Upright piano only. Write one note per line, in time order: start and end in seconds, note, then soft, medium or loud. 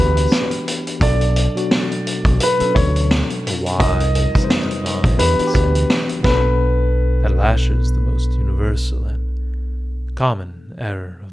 0.00 0.49 B4 medium
1.02 2.37 D5 medium
2.43 2.73 B4 medium
2.75 3.07 C#5 medium
3.80 5.15 D#5 loud
5.19 5.51 B4 medium
5.54 6.06 B4 medium
6.25 8.65 B4 medium